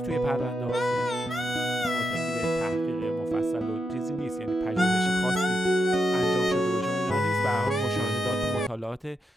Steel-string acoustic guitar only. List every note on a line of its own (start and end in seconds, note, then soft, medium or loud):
0.00 1.26 B3 medium
0.00 0.39 D#4 medium
0.10 2.22 B2 medium
0.10 0.68 B4 medium
0.40 0.97 D#4 medium
0.69 2.43 B4 medium
0.98 1.54 D#4 medium
1.27 1.84 B3 medium
1.56 2.21 D#4 medium
1.85 3.61 B3 medium
2.14 2.42 E3 medium
2.43 4.76 E3 medium
2.43 3.01 B4 medium
2.73 3.30 E4 medium
3.02 4.77 B4 medium
3.31 3.89 E4 medium
3.61 4.17 B3 medium
3.90 4.47 E4 medium
4.18 4.84 B3 medium
4.48 4.84 E4 medium
4.76 7.10 F#3 medium
4.76 5.34 A4 medium
5.06 5.93 C#4 medium
5.35 6.22 A4 medium
5.65 6.79 F#4 medium
5.94 6.50 C#4 medium
6.23 7.10 A4 medium
6.51 7.17 C#4 medium
6.81 7.17 F#4 medium
7.09 8.67 G#2 medium
7.09 7.66 G#4 medium
7.38 8.25 B3 medium
7.67 8.53 G#4 medium
7.96 8.67 D#4 medium
8.26 8.67 B3 medium
8.54 8.67 G#4 medium